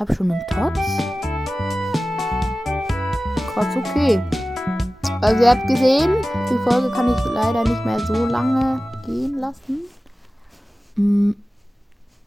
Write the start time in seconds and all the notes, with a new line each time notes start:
0.29 E5
0.51 E2 E4 F#4 F#5, kick, closed hi-hat
0.75 G4 G5, kick, snare, closed hi-hat
0.87 G2
0.98 D4, snare, closed hi-hat
1.22 D2 E4 A4 A5, closed hi-hat
1.46 D4 B4 B5, closed hi-hat
1.59 G2
1.70 closed hi-hat
1.93 E3 A4 A5, snare, closed hi-hat
2.18 F#4, snare, closed hi-hat
2.31 B1
2.42 kick, snare, closed hi-hat
2.65 D2 D4 G4 G5, closed hi-hat
2.89 F#2 E4 B4 B5, kick, closed hi-hat
3.13 kick, closed hi-hat
3.25 C#2
3.37 D4 A4 A5, snare, closed hi-hat
3.60 F#3 E4, closed hi-hat
3.83 C#4 E4 E5, snare, closed hi-hat
3.97 F#2
4.09 closed hi-hat
4.31 C#2 F#4 F#5, snare, closed hi-hat
4.56 E4, closed hi-hat
4.67 F#3
4.80 kick, closed hi-hat
5.03 F#2 C#4 E4 E5, closed hi-hat
5.27 G2 E4 F#4 F#5, kick, closed hi-hat
5.51 G4 G5, kick, closed hi-hat
5.64 G2
5.75 D4, snare, closed hi-hat
5.99 D2 E4 A4 A5, closed hi-hat
6.23 D4 B4 B5, closed hi-hat
6.34 G2
6.47 closed hi-hat
6.70 G3 D5 D6, snare, closed hi-hat
6.95 F#4, closed hi-hat
7.07 B1
7.18 kick, closed hi-hat
7.42 G2 D4, closed hi-hat
7.65 A2 E4 E5 E6, kick, snare
7.98 snare
8.03 E2
8.14 C#4, snare
8.30 high tom
8.37 A2 D4
8.61 C#4, kick, high tom
8.73 A2
8.78 mid tom
8.93 mid tom
9.08 E2
9.25 mid tom
9.33 E4
9.41 A2, mid tom
9.57 G2, kick, floor tom
9.80 A2 C#4
9.89 floor tom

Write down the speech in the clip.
habe schon einen Tots. Krass, okay. Also ihr habt gesehen, die Folge kann ich leider nicht mehr so lange gehen lassen. Hm.